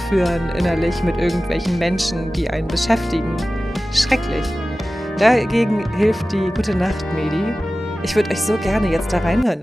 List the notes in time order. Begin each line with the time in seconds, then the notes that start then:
Already playing: A#1 C3 D#3 A#3 C4 D#4 G4 A#4 C5
0.25 E1, closed hi-hat
0.29 G4
0.59 F1 D#3 G#3 A#3 C4 D#4 F4 G#4 A#4 G5, kick, closed hi-hat
0.64 G#4
0.95 closed hi-hat
1.29 G1, closed hi-hat
1.65 G1, snare, closed hi-hat
1.99 F4 D5, closed hi-hat
2.16 D#4 C5
2.35 A1 D4 A#4, kick, closed hi-hat
2.51 C4 G#4
2.68 A#1 A#2 D3 G#3 C4 D4 F4 A#4, kick, closed hi-hat
3.04 closed hi-hat
3.38 G#1 G4, closed hi-hat
3.75 G#1 C4 D4 G#4, snare, closed hi-hat
4.10 F4, closed hi-hat
4.45 D2, closed hi-hat
4.64 D#4
4.79 D#2 F3 F#3 G3 A#3 D#4 F4 G4 A#4 D5, kick, snare
4.85 G3
5.17 snare
5.33 high tom
5.49 D2 F4, high tom
5.85 D2 A#3 F4 D5, mid tom
6.03 mid tom
6.20 mid tom
6.55 D2 A#3 D4 G4, floor tom
6.73 floor tom
6.88 D#2 D#3 G3 D4 F4 G4 A#4
7.59 F2 A#4
7.96 A#3 D4 G4
8.64 F#1
8.98 G1 G2 F3 G#3 B3 D4 F4 G4 A#4
9.02 F4
9.06 B4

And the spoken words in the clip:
führen innerlich mit irgendwelchen Menschen, die einen beschäftigen. Schrecklich. Dagegen hilft die Gute Nacht Medi, ich würde euch so gerne jetzt da reinhören